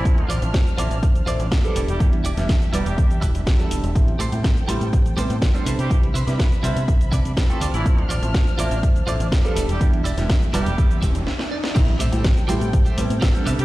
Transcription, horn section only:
X:1
M:4/4
L:1/16
Q:1/4=123
K:Am
V:1 name="Horn section"
[E,E]3 z12 [G,G]- | [G,G] z4 z [G,G]4 z6 | z12 z3 [G,G]- | [G,G] z12 [A,A] z [E,E]- |
[E,E]3 z12 [G,G]- | [G,G] z4 z [G,G]4 z6 | z12 z3 [G,G] |]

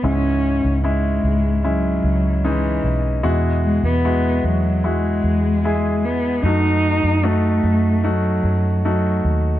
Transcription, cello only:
X:1
M:4/4
L:1/16
Q:1/4=75
K:C#m
V:1 name="Cello" clef=bass
C4 G,4 F,4 E,3 z | z2 G, B,3 F,2 G,6 B,2 | D4 A,4 F,4 F,3 z |]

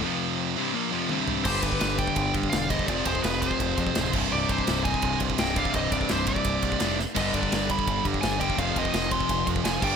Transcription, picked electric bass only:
X:1
M:4/4
L:1/8
Q:1/4=168
K:Gphr
V:1 name="Picked electric bass" clef=bass
z8 | G,,, G,,, G,,,2 G,,, G,, =E,,,2 | F,,, F,,, F,,,2 F,,, F,, D,,, C,,, | C,,, C,,, C,,,2 C,,, C,, C,,,2 |
C,,, C,,, C,,,2 C,,, C,, F,,,2 | G,,, G,,, G,,,2 G,,, G,, G,,,2 | F,,, F,,, F,,,2 F,,, F,, F,,, G,,, |]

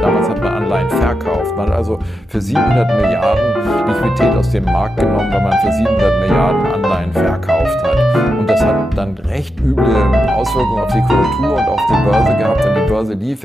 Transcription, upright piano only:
X:1
M:4/4
L:1/8
Q:"Swing" 1/4=182
K:Am
V:1 name="Upright piano"
_B [^CD] F A B3 A | G4 z3 g | f d e ^c d F ^G B | c e z2 g3 ^f |
f g e ^c d2 _B _A | A c z3 e ^d ^c | d z A e2 z3 | z4 c e g b |
_b ^d g b =b d g _b | a g e ^c d A z2 |]
V:2 name="Upright piano"
[F,A,_B,G] z4 [E,B,CG] z2 | z6 z [D,A,B,F] | z6 [E,^G,DF]2 | z [E,A,CG] z4 [E,^A,^CG] z |
z6 [D,_B,C_A]2 | z3 [E,_B,^C^F] z4 | z [D,A,B,F] z2 [D,^G,B,E] z3 | z3 [C,A,B,G]3 z2 |
z3 [^D,G,B,F] z4 | [D,A,CE]4- [D,A,CE] z3 |]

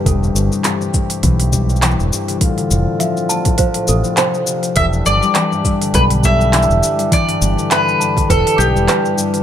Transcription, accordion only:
X:1
M:4/4
L:1/8
Q:"Swing 16ths" 1/4=102
K:Ephr
V:1 name="Accordion"
[A,CG]8 | [D,CF]8 | [E,DG]8- | [E,DG]8 |]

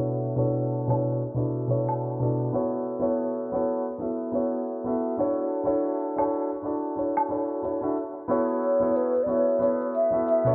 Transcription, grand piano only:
X:1
M:4/4
L:1/16
Q:"Swing 16ths" 1/4=91
K:Bdor
V:1 name="Grand piano"
[B,,DEFAc]2 [B,,DEFAc]3 [B,,DEFAc]2 z [B,,DEFAd]2 [B,,DEFAc]3 [B,,DEFAd]2 [B,EFAc]- | [B,EFAc]2 [B,EFAc]3 [B,EFAc]2 z [B,EFAe]2 [B,EFAc]3 [B,EFAe]2 [DEFAc]- | [DEFAc]2 [DEFAc]3 [DEFAc]2 z [DEFAd]2 [DEFAc]2 [DEFAc]2 [DEFAc] [DEFAe] | z2 [B,EFAc]3 [B,EFAc]2 z [B,EFAe]2 [B,EFAc]3 [B,EFAe]2 [B,,DEFAc] |]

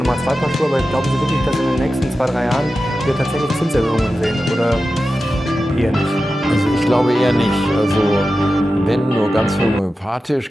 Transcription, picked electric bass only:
X:1
M:4/4
L:1/16
Q:1/4=122
K:G
V:1 name="Picked electric bass" clef=bass
=F,,,2 F,,,2 z2 G,,,2 C,,4 C,,4 | B,,, z B,,,4 A,,,2 D,,, C,,2 z A,,, z D,,, z | =F,,,2 F,,,2 z2 D,,,2 C,,2 D,,,2 E,,,2 ^F,,,2 | G,,, z A,,, z E,, z G,,, A,,,2 z2 G,,,3 G,,, z |
G,,, z G,,,4- G,,, A,,,2 z3 G,,,2 C,,2 |]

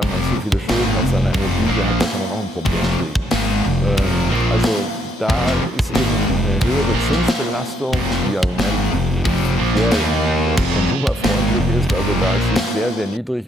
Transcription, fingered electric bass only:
X:1
M:4/4
L:1/8
Q:1/4=91
K:Eblyd
V:1 name="Fingered electric bass" clef=bass
F,,, z _A,,, F,,, z B,,, z2 | F,,, z _A,,, F,,, F,,, B,,, z2 | F,,, z _A,,, F,,, F,,, B,,, z2 | F,,, z _A,,, F,,, F,,, B,,, E,,2 |
F,,, z _A,,, F,,, F,,, B,,, z2 |]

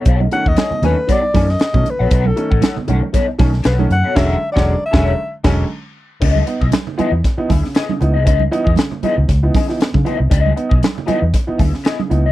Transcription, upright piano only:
X:1
M:4/4
L:1/16
Q:"Swing 16ths" 1/4=117
K:C#m
V:1 name="Upright piano"
B,, [A,C] [D,A,C] z [A,C] B,, [D,A,C] z B,, z [D,A,C] [A,C] z [D,A,C] z B,, | B,, [A,C] [D,A,C] z [A,C] B,, [D,A,C] z B,, z [D,A,C] [A,C] z [D,A,C] z B,, | [=D,F,G,C]2 z [D,F,G,C]2 z [D,F,G,C]2 z2 [D,F,G,C]2 z4 | C, z [B,D] z3 [E,B,D] z2 [E,B,D] z C, [B,D] C, [E,B,D] z |
C, z [E,B,D] [B,D] C, z [E,B,D] [B,D] z [E,B,D] C, [E,B,D] [B,D] C, [E,B,D] z | C, z [B,D] z3 [E,B,D] z2 [E,B,D] z C, [B,D] C, [E,B,D] z |]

